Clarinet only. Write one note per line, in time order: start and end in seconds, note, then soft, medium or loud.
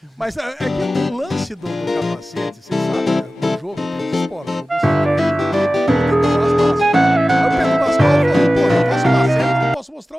4.70 4.85 F5 medium
4.84 5.04 E5 medium
5.05 5.21 D5 medium
5.19 5.53 E5 medium
5.53 5.91 D5 medium
5.89 6.10 B4 medium
6.11 6.77 G#4 medium
6.81 6.93 G#5 medium
6.94 7.18 F#5 loud
7.17 7.28 E5 medium
7.29 7.66 F#5 medium
7.64 8.03 E5 medium
8.02 8.25 D5 medium
8.24 8.94 B4 medium
8.93 9.08 G5 medium
9.06 9.27 F5 medium
9.28 9.44 D#5 medium
9.42 9.74 F5 medium